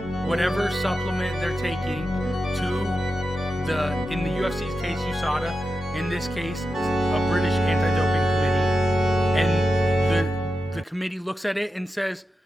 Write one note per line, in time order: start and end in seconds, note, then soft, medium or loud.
0.00 1.90 F#1 loud
0.00 1.91 F#2 loud
0.13 0.23 F#3 medium
0.24 0.35 B3 medium
0.35 0.46 F#4 medium
0.47 0.59 D5 medium
0.59 0.70 F#5 loud
0.72 0.83 B4 medium
0.85 0.96 F#5 medium
0.96 1.08 B4 loud
1.08 1.20 F#5 loud
1.20 1.31 B4 medium
1.33 1.44 D5 medium
1.44 1.55 F#4 medium
1.58 1.69 B3 loud
1.70 1.81 F#3 medium
1.82 1.92 B3 medium
1.94 4.02 F#1 loud
1.94 4.02 F#2 loud
2.06 2.17 F#3 medium
2.20 2.31 B3 loud
2.32 2.43 F#4 medium
2.44 2.56 D5 medium
2.57 2.69 F#5 loud
2.70 2.82 B4 medium
2.84 2.95 F#5 medium
2.97 3.09 B4 loud
3.09 3.21 F#5 loud
3.22 3.34 B4 loud
3.37 3.49 D5 medium
3.49 3.62 F#4 medium
3.63 3.76 B3 medium
3.77 3.90 F#3 medium
3.90 4.03 B3 medium
4.04 6.71 F#1 loud
4.04 6.71 F#2 loud
4.20 4.34 C#3 medium
4.35 4.49 B3 medium
4.49 4.64 G#4 medium
4.65 4.79 C#5 medium
4.80 4.94 F5 medium
4.96 5.11 B4 medium
5.12 5.27 G#5 loud
5.30 5.45 B4 medium
5.45 5.61 G#5 medium
5.62 5.78 B4 medium
5.81 5.97 C#5 medium
5.98 6.15 G#4 medium
6.17 6.34 B3 medium
6.35 6.53 C#3 medium
6.55 6.72 B3 medium
6.74 10.19 F#1 medium
6.74 10.19 F#2 medium
6.74 10.20 C#3 medium
6.74 10.19 A3 medium
6.74 10.19 C#4 medium
6.74 10.19 F#4 medium
6.74 10.20 A4 medium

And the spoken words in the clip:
whatever supplement they're taking to the in the UFC's case USADA, in this case a British anti-doping committee, and the the committee looks at it and says,